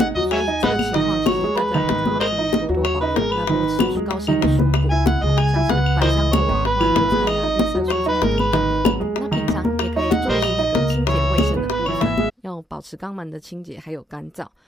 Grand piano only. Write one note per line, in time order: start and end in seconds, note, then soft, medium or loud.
0.00 0.10 D#5 medium
0.16 0.42 F#3 medium
0.16 0.43 F#4 medium
0.48 0.61 D#4 medium
0.48 0.61 D#5 medium
0.63 0.89 G#3 medium
0.63 0.89 G#4 medium
0.95 1.21 D#3 medium
0.95 1.21 D#4 medium
1.28 1.40 F#3 medium
1.28 1.41 F#4 medium
1.44 1.69 G#3 medium
1.44 1.69 G#4 medium
1.75 2.00 D#3 loud
1.75 2.00 D#4 medium
2.07 2.32 G#3 medium
2.07 2.32 G#4 medium
2.38 2.64 D#4 medium
2.38 2.64 D#5 medium
2.69 2.95 F#3 medium
2.69 2.95 F#4 medium
3.02 3.14 D#4 medium
3.02 3.15 D#5 medium
3.18 3.43 G#3 medium
3.18 3.43 G#4 medium
3.49 3.75 D#3 medium
3.49 3.75 D#4 medium
3.81 3.94 F#3 medium
3.81 3.94 F#4 medium
3.97 4.22 G#3 medium
3.97 4.22 G#4 medium
4.28 4.54 D#3 medium
4.28 4.54 D#4 medium
4.58 4.84 B3 medium
4.58 4.85 B4 medium
4.91 5.17 E4 medium
4.91 5.17 E5 medium
5.23 5.49 G#3 medium
5.23 5.49 G#4 medium
5.55 5.68 E4 medium
5.55 5.68 E5 medium
5.71 5.96 B3 medium
5.71 5.96 B4 medium
6.02 6.28 E3 medium
6.02 6.28 E4 medium
6.34 6.46 G#3 medium
6.34 6.47 G#4 medium
6.49 6.74 B3 medium
6.49 6.75 B4 medium
6.80 7.06 E3 medium
6.80 7.06 E4 medium
7.12 7.38 G#3 medium
7.12 7.38 G#4 medium
7.43 7.69 D#4 medium
7.43 7.69 D#5 medium
7.74 8.01 F#3 medium
7.74 8.01 F#4 medium
8.06 8.19 D#4 medium
8.06 8.19 D#5 medium
8.22 8.48 G#3 medium
8.22 8.48 G#4 medium
8.53 8.79 D#3 medium
8.53 8.80 D#4 medium
8.85 8.98 F#3 medium
8.85 8.99 F#4 medium
9.00 9.26 G#3 medium
9.00 9.27 G#4 medium
9.31 9.58 D#3 medium
9.31 9.58 D#4 medium
9.64 9.90 A#3 medium
9.64 9.91 A#4 medium
9.96 10.22 D#4 medium
9.96 10.22 D#5 medium
10.27 10.53 G3 medium
10.27 10.54 G4 medium
10.58 10.72 D#4 medium
10.58 10.72 D#5 medium
10.74 11.01 A#3 medium
10.74 11.01 A#4 medium
11.08 11.33 E3 medium
11.08 11.33 E4 medium
11.39 11.52 G#3 medium
11.39 11.52 G#4 medium
11.56 11.81 B3 medium
11.56 11.82 B4 medium
11.88 12.13 E3 medium
11.88 12.13 E4 medium
12.19 12.30 G#3 medium
12.19 12.30 G#4 medium